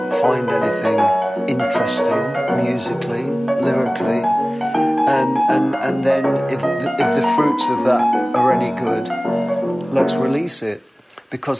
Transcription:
0.11 0.24 A#4 medium
0.11 0.23 C#5 medium
0.24 0.56 C#3 medium
0.24 0.46 G#4 medium
0.24 0.44 B4 medium
0.48 0.62 G#4 medium
0.48 0.60 B4 medium
0.62 0.82 F3 soft
0.62 0.83 G#3 soft
0.62 0.83 C#4 medium
0.62 0.84 B4 medium
0.62 0.82 D#5 medium
0.85 0.99 A#4 medium
0.85 0.97 C#5 medium
0.98 1.31 F#2 medium
0.98 1.22 C#5 medium
0.98 1.19 G#5 loud
1.22 1.58 C#5 medium
1.22 1.54 F#5 medium
1.36 1.57 F#3 soft
1.36 1.57 A#3 medium
1.36 1.57 C#4 soft
1.59 1.74 C#5 medium
1.59 1.72 F5 loud
1.74 2.06 B2 medium
1.74 1.95 F#3 soft
1.74 1.95 B3 soft
1.74 1.96 D#4 medium
1.74 1.97 B4 medium
1.74 1.95 D#5 loud
1.97 2.12 A#4 medium
1.97 2.09 C#5 medium
2.11 2.32 C#3 medium
2.11 2.33 B3 soft
2.11 2.33 C#4 soft
2.11 2.34 B4 medium
2.11 2.31 D#5 loud
2.35 2.48 C#5 medium
2.35 2.47 F5 medium
2.48 2.79 F#1 medium
2.48 2.78 F#2 medium
2.48 3.47 C#5 medium
2.48 3.44 F#5 medium
2.86 3.16 C#1 medium
2.86 3.16 C#2 medium
3.25 3.45 C#3 soft
3.25 3.46 A#3 soft
3.25 3.46 C#4 soft
3.48 3.80 C#5 medium
3.63 3.93 F#1 medium
3.63 3.92 F#2 medium
3.86 4.18 F#5 medium
4.00 4.32 F#1 medium
4.00 4.32 F#2 medium
4.24 4.55 G#5 medium
4.38 4.58 C#3 soft
4.38 4.58 A#3 soft
4.38 4.58 C#4 soft
4.61 4.73 F#5 medium
4.74 5.06 D#2 medium
4.74 5.06 D#3 medium
4.74 4.94 G5 medium
4.98 5.10 G#5 medium
5.13 5.33 D#3 soft
5.13 5.33 A#3 soft
5.13 5.34 C#4 soft
5.13 5.33 A#5 medium
5.36 5.67 G#5 medium
5.49 5.81 G#1 medium
5.49 5.81 G#2 medium
5.73 6.05 F5 medium
5.87 6.08 F#3 soft
5.87 6.08 G#3 soft
5.87 6.09 C4 soft
6.10 6.22 D#5 medium
6.24 6.56 C#2 medium
6.24 6.56 C#3 medium
6.24 6.44 C#5 medium
6.62 6.83 F3 soft
6.62 6.84 B3 soft
6.62 6.84 C#4 soft
6.62 6.83 D#5 medium
6.86 6.98 F5 medium
7.00 7.30 F#2 medium
7.00 7.31 A#3 medium
7.00 7.20 F#5 loud
7.24 7.36 A#5 loud
7.37 7.67 G#2 medium
7.37 7.68 B3 medium
7.37 7.57 B5 medium
7.61 7.93 A#5 medium
7.75 8.05 A#2 medium
7.75 8.06 C#4 medium
7.99 8.11 G#5 medium
8.13 8.43 G#2 medium
8.13 8.44 B3 medium
8.13 8.32 F#5 medium
8.36 8.80 G#5 medium
8.49 8.81 F#1 medium
8.49 8.81 F#2 medium
8.87 9.07 F3 soft
8.87 9.07 B3 soft
8.87 9.08 C#4 soft
8.87 9.07 F#5 medium
9.10 9.42 F5 medium
9.25 9.56 F#1 medium
9.25 9.57 F#2 medium
9.48 9.60 C#5 medium
9.62 9.92 F1 medium
9.62 9.92 F2 soft
9.98 10.23 F#2 medium
9.98 10.24 C#3 medium
9.98 10.24 A#3 medium
9.98 10.24 C#4 medium
9.98 10.24 F#4 medium
9.98 10.25 A#4 medium
9.98 10.25 F#5 soft

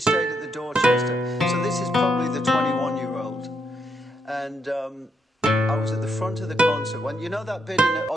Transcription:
0.07 1.97 A4 medium
0.76 0.90 C5 soft
0.84 4.07 B2 soft
0.84 3.32 B4 medium
1.40 3.55 F3 soft
1.94 4.10 B3 soft
2.47 4.64 C4 soft
5.44 8.09 A2 soft
5.44 7.34 A4 soft
6.59 7.84 B4 medium
7.78 8.09 C5 medium

